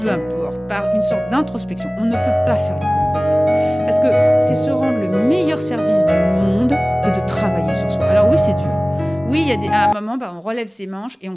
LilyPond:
<<
  \new Staff \with { instrumentName = "Harp" } { \time 6/8 \key fis \mixolydian \tempo 4. = 60 << { <b' dis''>4 dis''8 cis''4 e''8 | fis''4 gis''8 dis''8 fis''8 dis''8 | fis''4 cis''8 b'4 dis''8 | e''4 fis''8 cis''8 e''8 cis''8 |
dis''2~ dis''8 gis''8 | } \\ { r2. | <cis'' dis''>4. <gis' ais'>4. | <b' dis''>4. <fis' gis'>4. | <b' cis''>4. <fis' gis'>4.~ |
<fis' gis'>2. | } >> }
  \new Staff \with { instrumentName = "Harp" } { \clef bass \time 6/8 \key fis \mixolydian <b,, ais>4. <fis ais>4. | fis,8 cis8 gis8 dis'8 ais8 gis8 | gis,8 dis8 b8 gis8 dis'8 b8 | e,8 b,8 gis8 fis8 cis'8 gis8 |
fis,8 cis8 gis8 e'8 cis'8 gis8 | }
>>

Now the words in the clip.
peu importe, par une sorte d'introspection. On ne peut pas faire l'économie de ça, parce que c'est se rendre le meilleur service du monde que de travailler sur soi. Alors oui, c'est dur. Oui, il y a des, à un moment, bah, on relève ses manches et on